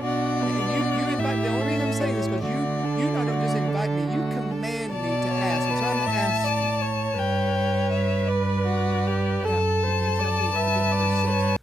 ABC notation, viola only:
X:1
M:6/8
L:1/8
Q:3/8=52
K:Bm
V:1 name="Viola"
D B, D E C E | A, D A, D A, D | d3 e d c | B6 |
A =c d e d ^c |]